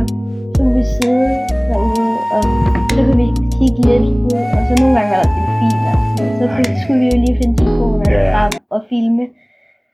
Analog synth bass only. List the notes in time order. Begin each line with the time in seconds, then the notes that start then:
0.55 G#1
1.25 B1
1.49 B1
2.43 B1
2.90 A#1
3.83 A1
4.53 C#2
5.24 E2
5.47 A2
7.11 B1
7.58 E1
8.05 E1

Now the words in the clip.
op. Så kunne vi sidde derude, og så kunne vi kigge lidt ud, og så nogle gange var der delfiner og sådan noget. Så kunne, Ej. skulle vi jo lige finde telefonerne Ja. frem og filme.